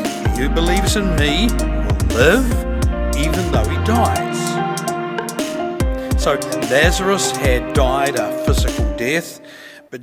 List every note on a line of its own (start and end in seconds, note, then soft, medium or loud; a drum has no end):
0.00 2.48 C3 medium
0.00 2.48 D#3 medium
0.00 2.48 G#3 medium
0.00 2.49 G#3 medium
0.00 2.46 A#3 medium
0.00 2.48 A#3 medium
0.00 2.47 C4 medium
0.05 0.23 F4 medium
0.05 0.22 F5 medium
0.05 snare loud
0.25 0.85 G#1 loud
0.25 0.65 G4 medium
0.25 0.64 G5 medium
0.25 kick loud
0.25 cross-stick medium
0.36 closed hi-hat medium
0.66 0.85 G4 medium
0.66 0.84 G5 medium
0.66 closed hi-hat soft
0.77 closed hi-hat medium
0.87 1.17 G#1 loud
0.87 1.26 D#4 medium
0.87 1.26 D#5 medium
0.87 kick loud
0.87 closed hi-hat medium
1.18 1.87 G#1 loud
1.18 kick loud
1.18 closed hi-hat medium
1.28 1.57 F4 medium
1.28 1.57 F5 medium
1.49 closed hi-hat medium
1.59 2.08 D#4 medium
1.59 2.07 D#5 medium
1.59 closed hi-hat medium
1.90 2.00 G#1 loud
1.90 kick loud
2.00 2.20 D#2 loud
2.00 kick loud
2.00 closed hi-hat medium
2.10 2.49 D4 medium
2.10 2.49 D5 medium
2.10 snare loud
2.10 closed hi-hat medium
2.20 2.50 G#1 loud
2.20 kick loud
2.31 open hi-hat medium
2.48 2.73 A#1 loud
2.48 5.77 D#3 medium
2.48 5.77 F3 medium
2.48 5.74 A#3 medium
2.48 5.77 A#3 medium
2.48 5.76 F4 medium
2.48 5.77 F4 medium
2.48 2.90 C5 loud
2.48 kick loud
2.48 closed hi-hat medium
2.52 2.90 C4 medium
2.52 5.77 F5 medium
2.72 2.82 C2 loud
2.82 3.35 A#1 loud
2.82 kick loud
2.82 closed hi-hat medium
2.92 3.22 D4 medium
2.92 3.21 D5 medium
3.13 closed hi-hat medium
3.23 3.32 D#4 medium
3.23 3.32 D#5 medium
3.23 closed hi-hat medium
3.33 3.45 A#2 loud
3.33 3.51 F4 medium
3.33 3.51 F5 medium
3.33 snare loud
3.44 3.53 A#1 loud
3.54 4.13 F2 loud
3.54 3.93 G4 medium
3.54 3.93 G5 medium
3.54 kick loud
3.54 cross-stick medium
3.64 closed hi-hat medium
3.95 4.13 G4 medium
3.95 4.13 G5 medium
3.95 closed hi-hat soft
4.05 closed hi-hat medium
4.16 4.55 F4 medium
4.16 4.54 F5 loud
4.16 closed hi-hat medium
4.47 closed hi-hat medium
4.57 4.86 G4 medium
4.57 4.86 G5 medium
4.77 closed hi-hat medium
4.87 5.36 F4 medium
4.87 5.36 F5 medium
4.87 closed hi-hat medium
5.18 cross-stick medium
5.29 closed hi-hat medium
5.39 5.57 D#4 medium
5.39 5.56 D#5 medium
5.39 snare loud
5.39 closed hi-hat medium
5.59 5.77 F4 medium
5.59 5.77 F5 medium
5.80 9.06 C3 medium
5.80 9.06 D#3 medium
5.80 9.06 C4 medium
5.80 6.19 C4 medium
5.80 9.06 G4 medium
5.80 6.19 C5 loud
5.80 kick loud
5.80 closed hi-hat medium
6.11 kick loud
6.11 closed hi-hat medium
6.21 6.51 D4 medium
6.21 6.50 D5 medium
6.42 closed hi-hat medium
6.51 6.61 D#4 medium
6.51 6.60 D#5 medium
6.51 closed hi-hat medium
6.62 6.80 F4 medium
6.62 6.80 F5 medium
6.62 snare loud
6.83 7.22 G4 medium
6.83 7.21 G5 medium
6.83 kick loud
6.93 closed hi-hat medium
7.24 7.42 G4 medium
7.24 7.41 G5 medium
7.24 closed hi-hat soft
7.34 closed hi-hat medium
7.45 7.84 D#4 medium
7.45 7.83 D#5 medium
7.45 kick loud
7.45 closed hi-hat medium
7.75 kick loud
7.75 closed hi-hat medium
7.85 8.15 F4 medium
7.85 8.14 F5 medium
8.06 closed hi-hat medium
8.17 8.65 D#4 medium
8.17 8.65 D#5 medium
8.17 closed hi-hat medium
8.47 kick loud
8.58 kick medium
8.58 closed hi-hat medium
8.68 9.07 D4 medium
8.68 9.06 D5 medium
8.68 snare loud
8.68 closed hi-hat medium
8.78 kick loud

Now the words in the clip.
He who believes in me will live even though he dies. So Lazarus had died a physical death, but